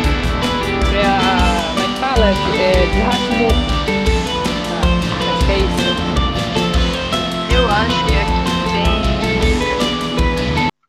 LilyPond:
<<
  \new Staff \with { instrumentName = "Clean electric guitar" } { \time 7/8 \key g \mixolydian \tempo 4 = 157 r4 b'8 g'8 d''4 a'8 | a'8 b'8 d''4 b'4 a'8 | g'4 b'8 g'8 d''4 a'8 | a'8 b'8 d''4 c''4 b'8 |
a'4 c''8 a'8 d''4 a'8 | b'8 c''8 e''4 c''4 b'8 | a'4 c''8 a'8 e''4 a'8 | a'8 b'8 d''4 b'4 a'8 | }
  \new Staff \with { instrumentName = "Overdriven electric guitar" } { \time 7/8 \key g \mixolydian <e b d' aes'>4 <e b d' aes'>4. <b d' aes'>8 <e b d' aes'>8 | <g b d' g'>4 <g b d' g'>4. <b d' g'>8 <g b d' g'>8 | <g b d' g'>4 <g b d' g'>4. <b d' g'>8 <g b d' g'>8 | <f a d' f'>4 <f a d' f'>4. <a d' f'>8 <f a d' f'>8 |
<f a d' f'>4 <f a d' f'>4. <a d' f'>8 <f a d' f'>8 | <f a c' f'>4 <f a c' f'>4. <a c' f'>8 <f a c' f'>8 | <f a c' f'>4 <f a c' f'>4. <a c' f'>8 <f a c' f'>8 | <e b d' aes'>4 <e b d' aes'>4. <b d' aes'>8 <e b d' aes'>8 | }
  \new Staff \with { instrumentName = "Clean electric guitar" } { \time 7/8 \key g \mixolydian << { <a d' e'>8 a4 d'8 e'4 d'8 | r2. r8 | r2. r8 | r2. r8 |
r2. r8 | r2. r8 | r2. r8 | r2. r8 | } \\ { e,4 e4. b,4 | r2. r8 | r2. r8 | r2. r8 |
r2. r8 | r2. r8 | r2. r8 | r2. r8 | } >> }
  \new Staff \with { instrumentName = "Fingered electric bass" } { \clef bass \time 7/8 \key g \mixolydian d,16 r16 e,,4 e,,8 d,16 r16 b,,16 r16 e,8 | g,8 r4. g8 d,16 e,16 g,16 g16 | e16 r16 g,4 g,8 e,16 r16 d,16 r16 g8 | f,8 r4. f8 a,,16 c,16 f,16 f16 |
c16 r16 f,4 f,8 c,16 r16 a,,16 r16 f8 | f,8 r4. f8 c,16 e,16 f,16 f16 | d16 r16 f,4 f,8 e,16 r16 c,16 r16 b,,8 | e,8 r4. e8 b,,16 d,16 e,16 e16 | }
  \new DrumStaff \with { instrumentName = "Drums" } \drummode { \time 7/8 <hh bd>8 <hh bd sn>8 <hh sn>8 hh8 <bd sn>8 sn8 sn8 | <cymc bd>8 cymr8 <cymr sn>8 cymr8 <bd cymr>8 cymr8 cymr8 | <bd cymr>8 <bd cymr sn>8 <cymr sn>8 <cymr sn>8 <bd cymr>8 <bd cymr sn>8 cymr8 | <cymc bd>8 <cymr sn>8 <cymr sn>8 <cymr sn>8 <bd cymr sn>8 <cymr sn>8 cymr8 |
<bd cymr>8 <bd cymr>8 <cymr sn>8 cymr8 <bd tommh>8 sn8 sn8 | <cymc bd>8 cymr8 <cymr sn>8 cymr8 <bd cymr sn>8 cymr8 cymr8 | <bd cymr>8 <bd cymr>8 <cymr sn>8 <cymr sn>8 <bd cymr>8 <bd cymr>8 cymr8 | <cymc bd>8 cymr8 <cymr sn>8 <cymr sn>8 <bd cymr>8 cymr8 cymr8 | }
>>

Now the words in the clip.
é a, como é que fala? É de, é de Hashimoto. Tá. Acho que é isso que é o nome. Eu acho que aqui tem. Cadê?